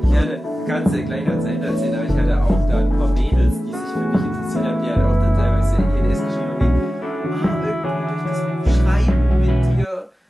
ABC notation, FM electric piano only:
X:1
M:4/4
L:1/16
Q:"Swing 16ths" 1/4=73
K:Dlyd
V:1 name="FM electric piano"
[E,A,B,DA] z2 [E,A,B,DA]3 [E,A,B,DB]2 [E,A,B,Dc]2 [E,A,B,DA] z2 [E,A,B,DA]3 | [E,A,B,CG] z2 [E,A,B,CG]3 [E,A,B,C]2 [E,A,B,CB]2 [E,A,B,CG] z2 [D,E,G,CF]3 | [E,G,CDF] z2 [D,E,CF]3 [D,E,cg]2 [D,E,c]2 [E,G,CDF] z2 [D,E,G,CF]3 |]